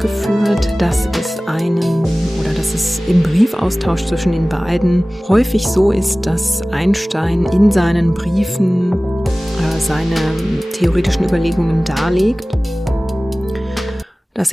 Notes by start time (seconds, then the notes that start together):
Already playing: C2 C3 A3 E4
0.01 G4 D5, closed hi-hat
0.23 C3 A3 E4 A4 E5, closed hi-hat
0.46 B4, closed hi-hat
0.57 C2, kick
0.69 closed hi-hat
0.80 A4
0.91 C2 F#5, kick
1.02 C5
1.13 B4 E5, snare, clap, closed hi-hat
1.25 cross-stick
1.36 A4 C5, closed hi-hat
1.59 G4, closed hi-hat
1.81 C3 A3 E4, open hi-hat
2.03 A1 A3 G4 C5, downlifter
2.27 G4
2.83 B4
2.95 A4
3.17 A4
3.62 A1 G4
3.83 A1 A3 C4 G4 A4
4.07 B4
4.41 A4
4.63 C5
4.75 B4
4.98 A4
5.20 C5
5.31 A1
5.43 B4
5.64 C2 C3 A3 E4 A4
5.88 G4
6.22 A4
6.44 B4
6.55 A4
6.78 A4
7.23 B1 G4
7.44 C2 C3 A3 E4 A4
7.68 B4
8.02 A4
8.24 C5
8.36 B4
8.47 C3
8.58 A4
8.81 G4
8.92 C2
9.03 C3 A3 E4
9.25 A1 A3 G4 A4 C5, kick, closed hi-hat, crash, downlifter
9.48 G4, closed hi-hat
9.71 closed hi-hat
9.83 A4
10.05 B4
10.16 A4, snare, clap, closed hi-hat
10.28 cross-stick
10.39 A4, closed hi-hat
10.62 closed hi-hat
10.84 A1 G4, kick, closed hi-hat
11.05 A1 A3 C4 G4 A4, kick, closed hi-hat
11.29 B4, closed hi-hat
11.52 closed hi-hat
11.63 A4
11.86 C5
11.97 B4, snare, clap, closed hi-hat
12.08 cross-stick
12.19 A4, closed hi-hat
12.42 C5, closed hi-hat
12.53 A1, kick
12.65 B4, open hi-hat
12.86 C2 C3 A3 E4 A4, kick, closed hi-hat
13.09 G4, closed hi-hat
13.32 closed hi-hat
13.43 A4
13.66 B4
13.77 A4, snare, clap, closed hi-hat
13.88 cross-stick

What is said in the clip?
geführt, dass es einen oder dass es im Briefaustausch zwischen den beiden häufig so ist, dass Einstein in seinen Briefen äh, seine theoretischen Überlegungen darlegt, dass